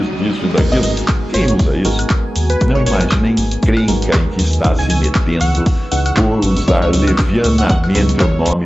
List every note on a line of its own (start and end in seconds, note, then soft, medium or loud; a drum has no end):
0.00 0.54 C#4 medium
0.00 0.54 F#4 medium
0.00 0.54 D#5 medium
0.00 0.59 D#6 medium
0.00 riser medium
0.58 1.82 G#3 medium
0.58 8.53 B3 medium
0.58 1.82 B3 medium
0.58 1.82 D#4 medium
0.58 4.60 F#4 medium
0.58 1.82 F#4 medium
0.58 1.82 A#4 loud
0.58 4.60 G#5 medium
0.58 kick loud
0.58 closed hi-hat medium
0.58 crash loud
0.58 impact medium
0.58 shaker medium
0.58 shaker soft
0.72 0.80 G#1 loud
0.72 0.79 D#5 medium
0.72 snare soft
0.83 1.03 G#1 medium
0.83 0.92 D#5 medium
0.83 open hi-hat loud
0.83 shaker medium
0.97 closed hi-hat medium
0.97 shaker soft
1.08 kick loud
1.08 snare loud
1.08 clap loud
1.08 closed hi-hat medium
1.08 shaker medium
1.08 shaker soft
1.34 1.54 G#1 medium
1.34 1.54 C#5 loud
1.34 open hi-hat loud
1.34 shaker medium
1.48 closed hi-hat soft
1.48 closed hi-hat medium
1.48 shaker soft
1.59 kick loud
1.59 closed hi-hat medium
1.59 open hi-hat medium
1.59 shaker soft
1.85 2.05 G#1 medium
1.85 2.58 G#3 medium
1.85 2.58 B3 medium
1.85 2.58 D#4 medium
1.85 2.58 F#4 medium
1.85 2.58 A#4 medium
1.85 open hi-hat loud
1.85 shaker medium
1.99 closed hi-hat soft
1.99 closed hi-hat medium
1.99 high woodblock medium
1.99 shaker soft
2.10 kick loud
2.10 snare loud
2.10 clap loud
2.10 closed hi-hat medium
2.10 shaker medium
2.10 shaker soft
2.36 2.55 D#2 medium
2.36 open hi-hat loud
2.36 shaker medium
2.50 2.69 B4 loud
2.50 closed hi-hat medium
2.50 shaker soft
2.61 3.85 G#3 medium
2.61 3.85 B3 medium
2.61 3.85 D#4 medium
2.61 3.85 F#4 medium
2.61 3.86 A#4 medium
2.61 kick loud
2.61 closed hi-hat medium
2.61 shaker medium
2.61 shaker soft
2.75 2.84 G#1 loud
2.75 2.82 C#5 medium
2.86 3.06 G#1 medium
2.86 2.96 C#5 medium
2.86 snare soft
2.86 open hi-hat loud
2.86 shaker medium
3.01 snare medium
3.01 closed hi-hat medium
3.01 high woodblock medium
3.01 shaker soft
3.11 kick loud
3.11 snare loud
3.11 clap loud
3.11 closed hi-hat medium
3.11 shaker medium
3.11 shaker soft
3.37 3.57 G#1 medium
3.37 open hi-hat loud
3.37 shaker medium
3.51 closed hi-hat soft
3.51 closed hi-hat medium
3.51 shaker soft
3.63 kick loud
3.63 closed hi-hat medium
3.63 shaker medium
3.63 shaker soft
3.77 snare medium
3.77 high woodblock medium
3.88 4.08 G#1 medium
3.88 4.62 G#3 medium
3.88 4.62 B3 medium
3.88 4.62 D#4 medium
3.88 4.62 F#4 medium
3.88 4.62 A#4 medium
3.88 open hi-hat loud
3.88 shaker medium
4.02 snare soft
4.02 closed hi-hat medium
4.02 shaker soft
4.13 kick loud
4.13 snare loud
4.13 clap loud
4.13 closed hi-hat medium
4.13 shaker medium
4.13 shaker soft
4.39 4.59 D#2 loud
4.39 open hi-hat loud
4.39 shaker medium
4.53 closed hi-hat medium
4.53 shaker soft
4.64 5.89 C#3 medium
4.64 5.89 E3 medium
4.64 5.89 G#3 medium
4.64 5.89 B3 medium
4.64 5.89 D#4 medium
4.64 8.53 C#6 medium
4.64 8.53 E6 medium
4.64 kick loud
4.64 closed hi-hat medium
4.64 shaker medium
4.64 shaker soft
4.79 4.87 C#2 loud
4.79 4.86 G#5 medium
4.79 snare soft
4.90 5.10 C#2 medium
4.90 4.99 G#5 medium
4.90 open hi-hat loud
4.90 shaker medium
5.04 closed hi-hat medium
5.04 shaker soft
5.15 kick loud
5.15 snare loud
5.15 clap loud
5.15 closed hi-hat medium
5.15 shaker medium
5.15 shaker soft
5.41 5.61 C#2 medium
5.41 5.61 F#5 loud
5.41 open hi-hat loud
5.41 shaker medium
5.55 closed hi-hat soft
5.55 closed hi-hat medium
5.55 shaker soft
5.66 kick loud
5.66 closed hi-hat medium
5.66 open hi-hat medium
5.66 shaker soft
5.91 6.11 C#2 medium
5.91 6.65 C#3 medium
5.91 6.65 E3 medium
5.91 6.65 G#3 medium
5.91 6.65 B3 medium
5.91 6.65 D#4 medium
5.91 6.01 F#5 medium
5.91 open hi-hat loud
5.91 shaker medium
6.06 6.13 F#5 medium
6.06 closed hi-hat soft
6.06 closed hi-hat medium
6.06 high woodblock medium
6.06 shaker soft
6.17 kick loud
6.17 snare loud
6.17 clap loud
6.17 closed hi-hat medium
6.17 shaker medium
6.17 shaker soft
6.42 6.62 G#1 loud
6.42 open hi-hat loud
6.42 shaker medium
6.57 closed hi-hat medium
6.57 shaker soft
6.68 7.92 C#3 medium
6.68 7.92 E3 medium
6.68 7.92 G#3 medium
6.68 7.92 B3 medium
6.68 7.92 D#4 medium
6.68 6.77 C#5 medium
6.68 kick loud
6.68 closed hi-hat medium
6.68 shaker medium
6.68 shaker soft
6.82 6.90 C#2 loud
6.82 6.89 C#5 medium
6.93 7.13 C#2 medium
6.93 snare soft
6.93 open hi-hat loud
6.93 shaker medium
7.07 snare soft
7.07 closed hi-hat medium
7.07 high woodblock medium
7.07 shaker soft
7.18 kick loud
7.18 snare loud
7.18 clap loud
7.18 closed hi-hat medium
7.18 shaker medium
7.18 shaker soft
7.44 7.64 C#2 medium
7.44 open hi-hat loud
7.44 shaker medium
7.58 7.65 F#5 medium
7.58 closed hi-hat soft
7.58 closed hi-hat medium
7.58 shaker soft
7.69 7.79 F#5 medium
7.69 kick loud
7.69 closed hi-hat medium
7.69 shaker medium
7.69 shaker soft
7.84 snare medium
7.84 high woodblock medium
7.95 8.15 C#2 loud
7.95 8.53 C#3 medium
7.95 8.53 E3 medium
7.95 8.53 G#3 medium
7.95 8.53 B3 medium
7.95 8.53 D#4 medium
7.95 open hi-hat loud
7.95 shaker medium
8.09 snare soft
8.09 closed hi-hat medium
8.09 shaker soft
8.20 8.53 C#5 loud
8.20 kick loud
8.20 snare loud
8.20 clap loud
8.20 closed hi-hat medium
8.20 shaker medium
8.20 shaker soft
8.46 8.53 C#2 medium
8.46 open hi-hat loud
8.46 shaker medium